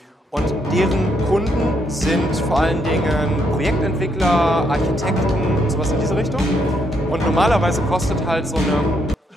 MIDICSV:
0, 0, Header, 1, 3, 480
1, 0, Start_track
1, 0, Tempo, 544959
1, 328, Time_signature, 4, 2, 24, 8
1, 8050, End_track
2, 0, Start_track
2, 0, Title_t, "Fingered electric bass"
2, 0, Program_c, 0, 33
2, 328, Note_on_c, 0, 38, 75
2, 524, Note_off_c, 0, 38, 0
2, 548, Note_on_c, 0, 38, 68
2, 753, Note_off_c, 0, 38, 0
2, 805, Note_on_c, 0, 38, 75
2, 1003, Note_off_c, 0, 38, 0
2, 1037, Note_on_c, 0, 38, 68
2, 1238, Note_off_c, 0, 38, 0
2, 1292, Note_on_c, 0, 38, 69
2, 1684, Note_off_c, 0, 38, 0
2, 1777, Note_on_c, 0, 40, 79
2, 2167, Note_off_c, 0, 40, 0
2, 2253, Note_on_c, 0, 29, 84
2, 2449, Note_off_c, 0, 29, 0
2, 2483, Note_on_c, 0, 29, 75
2, 2684, Note_off_c, 0, 29, 0
2, 2735, Note_on_c, 0, 29, 66
2, 2931, Note_off_c, 0, 29, 0
2, 2974, Note_on_c, 0, 29, 57
2, 3171, Note_off_c, 0, 29, 0
2, 3219, Note_on_c, 0, 29, 67
2, 3609, Note_off_c, 0, 29, 0
2, 3696, Note_on_c, 0, 29, 71
2, 3892, Note_off_c, 0, 29, 0
2, 3930, Note_on_c, 0, 35, 66
2, 4128, Note_off_c, 0, 35, 0
2, 4180, Note_on_c, 0, 36, 93
2, 4375, Note_off_c, 0, 36, 0
2, 4418, Note_on_c, 0, 36, 71
2, 4614, Note_off_c, 0, 36, 0
2, 4660, Note_on_c, 0, 36, 73
2, 4855, Note_off_c, 0, 36, 0
2, 4880, Note_on_c, 0, 36, 72
2, 5083, Note_off_c, 0, 36, 0
2, 5142, Note_on_c, 0, 36, 71
2, 5531, Note_off_c, 0, 36, 0
2, 5627, Note_on_c, 0, 36, 84
2, 6014, Note_off_c, 0, 36, 0
2, 6095, Note_on_c, 0, 29, 84
2, 6291, Note_off_c, 0, 29, 0
2, 6325, Note_on_c, 0, 29, 76
2, 6525, Note_off_c, 0, 29, 0
2, 6586, Note_on_c, 0, 29, 77
2, 6777, Note_off_c, 0, 29, 0
2, 6811, Note_on_c, 0, 29, 68
2, 7007, Note_off_c, 0, 29, 0
2, 7063, Note_on_c, 0, 29, 77
2, 7448, Note_off_c, 0, 29, 0
2, 7539, Note_on_c, 0, 29, 80
2, 7731, Note_off_c, 0, 29, 0
2, 7774, Note_on_c, 0, 29, 71
2, 7967, Note_off_c, 0, 29, 0
2, 8016, Note_on_c, 0, 38, 96
2, 8050, Note_off_c, 0, 38, 0
2, 8050, End_track
3, 0, Start_track
3, 0, Title_t, "Drums"
3, 325, Note_on_c, 9, 36, 67
3, 328, Note_on_c, 9, 43, 56
3, 413, Note_off_c, 9, 36, 0
3, 416, Note_off_c, 9, 43, 0
3, 570, Note_on_c, 9, 47, 66
3, 659, Note_off_c, 9, 47, 0
3, 678, Note_on_c, 9, 43, 75
3, 678, Note_on_c, 9, 47, 65
3, 766, Note_off_c, 9, 43, 0
3, 766, Note_off_c, 9, 47, 0
3, 801, Note_on_c, 9, 47, 61
3, 805, Note_on_c, 9, 36, 94
3, 889, Note_off_c, 9, 47, 0
3, 893, Note_off_c, 9, 36, 0
3, 923, Note_on_c, 9, 43, 62
3, 1012, Note_off_c, 9, 43, 0
3, 1050, Note_on_c, 9, 43, 68
3, 1138, Note_off_c, 9, 43, 0
3, 1291, Note_on_c, 9, 36, 82
3, 1291, Note_on_c, 9, 43, 66
3, 1379, Note_off_c, 9, 36, 0
3, 1379, Note_off_c, 9, 43, 0
3, 1409, Note_on_c, 9, 43, 68
3, 1497, Note_off_c, 9, 43, 0
3, 1774, Note_on_c, 9, 36, 90
3, 1783, Note_on_c, 9, 38, 64
3, 1862, Note_off_c, 9, 36, 0
3, 1872, Note_off_c, 9, 38, 0
3, 1899, Note_on_c, 9, 43, 60
3, 1987, Note_off_c, 9, 43, 0
3, 2020, Note_on_c, 9, 43, 67
3, 2108, Note_off_c, 9, 43, 0
3, 2258, Note_on_c, 9, 36, 78
3, 2261, Note_on_c, 9, 43, 65
3, 2346, Note_off_c, 9, 36, 0
3, 2349, Note_off_c, 9, 43, 0
3, 2509, Note_on_c, 9, 43, 71
3, 2509, Note_on_c, 9, 47, 63
3, 2598, Note_off_c, 9, 43, 0
3, 2598, Note_off_c, 9, 47, 0
3, 2615, Note_on_c, 9, 43, 74
3, 2615, Note_on_c, 9, 47, 71
3, 2703, Note_off_c, 9, 43, 0
3, 2703, Note_off_c, 9, 47, 0
3, 2738, Note_on_c, 9, 36, 92
3, 2744, Note_on_c, 9, 47, 54
3, 2826, Note_off_c, 9, 36, 0
3, 2832, Note_off_c, 9, 47, 0
3, 2867, Note_on_c, 9, 43, 69
3, 2955, Note_off_c, 9, 43, 0
3, 2984, Note_on_c, 9, 43, 61
3, 2984, Note_on_c, 9, 47, 52
3, 3072, Note_off_c, 9, 43, 0
3, 3072, Note_off_c, 9, 47, 0
3, 3211, Note_on_c, 9, 43, 59
3, 3217, Note_on_c, 9, 36, 91
3, 3299, Note_off_c, 9, 43, 0
3, 3305, Note_off_c, 9, 36, 0
3, 3699, Note_on_c, 9, 36, 84
3, 3703, Note_on_c, 9, 38, 63
3, 3788, Note_off_c, 9, 36, 0
3, 3791, Note_off_c, 9, 38, 0
3, 3815, Note_on_c, 9, 43, 67
3, 3903, Note_off_c, 9, 43, 0
3, 3936, Note_on_c, 9, 43, 62
3, 4024, Note_off_c, 9, 43, 0
3, 4177, Note_on_c, 9, 43, 60
3, 4180, Note_on_c, 9, 36, 67
3, 4265, Note_off_c, 9, 43, 0
3, 4268, Note_off_c, 9, 36, 0
3, 4416, Note_on_c, 9, 47, 71
3, 4504, Note_off_c, 9, 47, 0
3, 4547, Note_on_c, 9, 43, 81
3, 4547, Note_on_c, 9, 47, 69
3, 4635, Note_off_c, 9, 43, 0
3, 4635, Note_off_c, 9, 47, 0
3, 4660, Note_on_c, 9, 36, 85
3, 4663, Note_on_c, 9, 47, 63
3, 4748, Note_off_c, 9, 36, 0
3, 4751, Note_off_c, 9, 47, 0
3, 4784, Note_on_c, 9, 43, 72
3, 4872, Note_off_c, 9, 43, 0
3, 4907, Note_on_c, 9, 43, 65
3, 4995, Note_off_c, 9, 43, 0
3, 5137, Note_on_c, 9, 43, 65
3, 5142, Note_on_c, 9, 36, 83
3, 5225, Note_off_c, 9, 43, 0
3, 5230, Note_off_c, 9, 36, 0
3, 5260, Note_on_c, 9, 43, 58
3, 5348, Note_off_c, 9, 43, 0
3, 5624, Note_on_c, 9, 36, 92
3, 5629, Note_on_c, 9, 38, 71
3, 5712, Note_off_c, 9, 36, 0
3, 5717, Note_off_c, 9, 38, 0
3, 5741, Note_on_c, 9, 43, 67
3, 5829, Note_off_c, 9, 43, 0
3, 5856, Note_on_c, 9, 43, 68
3, 5944, Note_off_c, 9, 43, 0
3, 6094, Note_on_c, 9, 43, 53
3, 6100, Note_on_c, 9, 36, 75
3, 6182, Note_off_c, 9, 43, 0
3, 6188, Note_off_c, 9, 36, 0
3, 6343, Note_on_c, 9, 43, 77
3, 6343, Note_on_c, 9, 47, 75
3, 6431, Note_off_c, 9, 43, 0
3, 6431, Note_off_c, 9, 47, 0
3, 6461, Note_on_c, 9, 43, 77
3, 6461, Note_on_c, 9, 47, 70
3, 6549, Note_off_c, 9, 43, 0
3, 6549, Note_off_c, 9, 47, 0
3, 6582, Note_on_c, 9, 36, 89
3, 6582, Note_on_c, 9, 47, 60
3, 6670, Note_off_c, 9, 36, 0
3, 6670, Note_off_c, 9, 47, 0
3, 6703, Note_on_c, 9, 43, 63
3, 6791, Note_off_c, 9, 43, 0
3, 6820, Note_on_c, 9, 43, 65
3, 6820, Note_on_c, 9, 47, 54
3, 6908, Note_off_c, 9, 43, 0
3, 6908, Note_off_c, 9, 47, 0
3, 7066, Note_on_c, 9, 36, 85
3, 7068, Note_on_c, 9, 43, 62
3, 7154, Note_off_c, 9, 36, 0
3, 7156, Note_off_c, 9, 43, 0
3, 7540, Note_on_c, 9, 36, 101
3, 7547, Note_on_c, 9, 38, 69
3, 7628, Note_off_c, 9, 36, 0
3, 7635, Note_off_c, 9, 38, 0
3, 7665, Note_on_c, 9, 43, 65
3, 7753, Note_off_c, 9, 43, 0
3, 7781, Note_on_c, 9, 43, 63
3, 7869, Note_off_c, 9, 43, 0
3, 8004, Note_on_c, 9, 43, 64
3, 8014, Note_on_c, 9, 36, 80
3, 8050, Note_off_c, 9, 36, 0
3, 8050, Note_off_c, 9, 43, 0
3, 8050, End_track
0, 0, End_of_file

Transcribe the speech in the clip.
Und deren Kunden sind vor allen Dingen Projektentwickler, Architekten und sowas in diese Richtung. Und normalerweise kostet halt so eine,